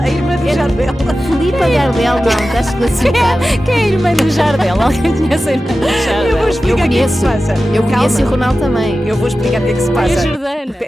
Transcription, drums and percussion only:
0.06 snare medium
0.06 closed hi-hat medium
0.37 closed hi-hat soft
0.69 kick medium
0.69 closed hi-hat medium
0.99 kick medium
0.99 closed hi-hat medium
1.32 closed hi-hat soft
1.62 closed hi-hat medium
1.93 snare medium
1.93 closed hi-hat medium
2.24 closed hi-hat soft
2.56 kick medium
2.56 closed hi-hat medium
2.87 kick medium
2.87 closed hi-hat medium
3.19 closed hi-hat soft
3.49 kick medium
3.49 closed hi-hat medium
3.82 snare soft
3.98 snare soft
4.14 snare medium
4.30 snare medium
4.45 snare medium
4.61 snare medium
4.75 kick medium
4.75 closed hi-hat medium
5.07 closed hi-hat soft
5.38 closed hi-hat medium
5.68 snare medium
5.68 closed hi-hat medium
6.01 closed hi-hat soft
6.32 kick medium
6.32 closed hi-hat medium
6.63 kick medium
6.63 closed hi-hat medium
6.96 closed hi-hat soft
7.25 kick medium
7.25 closed hi-hat medium
7.56 snare medium
7.56 closed hi-hat medium
7.88 closed hi-hat soft
8.19 kick medium
8.19 closed hi-hat medium
8.50 kick medium
8.50 closed hi-hat medium
8.83 closed hi-hat soft
9.13 closed hi-hat medium
9.43 snare medium
9.43 closed hi-hat medium
9.75 closed hi-hat soft
10.07 kick medium
10.07 closed hi-hat medium

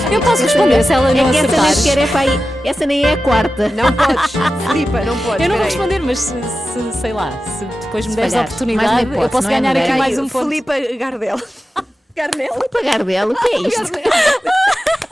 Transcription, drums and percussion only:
0.07 pandeiro medium
0.07 tamborim medium
0.07 shaker medium
0.07 surdo soft
0.21 pandeiro medium
0.21 tamborim medium
0.21 shaker medium
0.21 surdo medium
0.35 pandeiro soft
0.35 shaker soft
0.46 pandeiro medium
0.46 shaker medium
0.58 pandeiro medium
0.58 shaker medium
0.72 pandeiro medium
0.72 tamborim medium
0.72 shaker medium
0.72 surdo loud
0.86 pandeiro soft
0.86 shaker soft
0.86 surdo soft
0.98 pandeiro medium
1.09 pandeiro medium
1.09 tamborim medium
1.09 shaker medium
1.09 surdo soft
1.25 pandeiro medium
1.25 tamborim medium
1.25 shaker medium
1.25 surdo medium
1.38 pandeiro soft
1.38 shaker soft
1.49 pandeiro medium
1.49 tamborim medium
1.49 shaker medium
1.61 pandeiro medium
1.61 tamborim medium
1.61 shaker medium
1.61 surdo soft
1.75 pandeiro medium
1.75 shaker medium
1.75 surdo medium
1.89 pandeiro soft
1.89 shaker soft
2.00 pandeiro medium
2.00 tamborim medium
2.00 shaker medium
2.12 pandeiro medium
2.12 tamborim medium
2.12 shaker medium
2.12 surdo soft
2.27 surdo loud
3.03 surdo medium
3.30 surdo medium
3.83 surdo medium
4.34 pandeiro medium
4.34 shaker medium
4.34 surdo medium
4.49 pandeiro soft
4.49 shaker soft
4.60 pandeiro medium
4.60 shaker medium
4.72 pandeiro medium
4.72 shaker medium
4.86 pandeiro medium
4.86 shaker medium
4.86 surdo loud
5.00 pandeiro soft
5.00 shaker soft
5.00 surdo soft
5.11 pandeiro medium
5.11 shaker medium
5.24 pandeiro medium
5.24 shaker medium
5.24 surdo soft
5.38 pandeiro medium
5.38 shaker medium
5.38 surdo medium
5.52 pandeiro soft
5.52 shaker soft
5.63 pandeiro medium
5.63 shaker medium
5.75 pandeiro medium
5.75 shaker medium
5.75 surdo soft
5.90 pandeiro medium
5.90 shaker medium
5.90 surdo medium
6.04 pandeiro soft
6.04 shaker soft
6.16 pandeiro medium
6.28 pandeiro medium
6.28 shaker medium
6.28 surdo soft
6.43 pandeiro medium
6.43 shaker medium
6.43 surdo medium
6.57 pandeiro soft
6.57 shaker soft
6.67 pandeiro medium
6.79 pandeiro soft
6.79 shaker medium
6.94 pandeiro medium
6.94 shaker medium
6.94 surdo loud
7.08 pandeiro soft
7.08 shaker soft
7.08 surdo soft
7.19 pandeiro medium
7.19 shaker medium
7.31 pandeiro medium
7.31 shaker medium
7.31 surdo soft
7.46 pandeiro medium
7.46 shaker medium
7.46 surdo soft
7.60 pandeiro soft
7.60 shaker soft
7.71 pandeiro medium
7.71 shaker medium
7.83 pandeiro medium
7.83 shaker medium
7.83 surdo soft
7.98 pandeiro medium
7.98 shaker medium
7.98 surdo medium
8.13 pandeiro soft
8.13 shaker soft
8.23 pandeiro medium
8.23 shaker medium
8.35 pandeiro medium
8.35 shaker medium
8.35 surdo soft
8.50 pandeiro medium
8.50 shaker medium
8.50 surdo medium
8.63 pandeiro soft
8.63 shaker soft
8.75 pandeiro medium
8.86 pandeiro medium
8.86 shaker medium
9.01 pandeiro medium
9.01 shaker medium
9.01 surdo loud
9.15 pandeiro soft
9.15 shaker soft
9.15 surdo soft
9.26 pandeiro medium
9.26 shaker medium
9.38 pandeiro medium
9.38 shaker medium
9.38 surdo soft
9.54 pandeiro medium
9.54 shaker medium
9.54 surdo medium
9.68 pandeiro soft
9.68 shaker soft
9.78 pandeiro medium
9.78 shaker medium
9.91 pandeiro soft
9.91 shaker medium
9.91 surdo soft
10.06 pandeiro medium
10.06 shaker medium
10.06 surdo medium
10.20 pandeiro soft
10.20 shaker soft
10.31 pandeiro medium
10.31 shaker medium
10.43 pandeiro medium
10.43 shaker medium
10.43 surdo soft
10.58 pandeiro medium
10.58 shaker medium
10.58 surdo medium
10.71 pandeiro soft
10.71 shaker soft
10.82 pandeiro medium
10.82 shaker medium
10.94 pandeiro soft
10.94 shaker medium
11.09 pandeiro medium
11.09 shaker medium
11.09 surdo loud
11.23 pandeiro soft
11.23 shaker soft
11.23 surdo soft
11.34 pandeiro medium
11.47 pandeiro soft
11.47 shaker medium
11.47 surdo soft
11.61 pandeiro medium
11.61 shaker medium
11.61 surdo soft
11.75 pandeiro soft
11.75 shaker soft
11.86 pandeiro medium
11.98 pandeiro soft
11.98 shaker medium
11.98 surdo soft
12.13 pandeiro medium
12.13 shaker medium
12.13 surdo medium
12.27 pandeiro soft
12.27 tamborim medium
12.27 shaker soft
12.38 surdo medium
12.38 pandeiro medium
12.38 shaker medium
12.50 pandeiro medium
12.50 shaker medium
12.50 surdo medium

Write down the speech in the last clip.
Eu posso responder se ela não é que essa nem acertar. sequer é para aí. Essa nem é a quarta. Não podes. Filipa, não podes. Eu não vou responder, mas se, se- sei lá, se depois me Se deres a oportunidade, uma eu hipótese, posso é, ganhar aqui André? mais um ponto. Filipa Gardel. Garnel. Filipa Gardel, o que é isto?